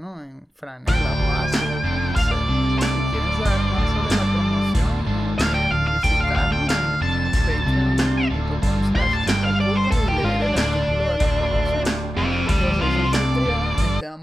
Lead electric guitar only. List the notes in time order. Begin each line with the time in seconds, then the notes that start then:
0.89 G5
2.15 F5
2.31 D5
2.79 D5
5.38 F5
5.54 G5
5.71 F5
5.87 F5
6.03 G5
6.20 F5
6.36 F5
6.52 G5
6.69 F5
7.02 A5
8.96 C6
9.13 A5
9.28 G5
9.43 F5
9.60 D5
9.75 C5
9.91 A4
10.08 G4
10.24 F4
10.42 D4
10.57 D4
12.17 A4 F5
12.48 D5 G5
12.81 C5 A5
13.13 D5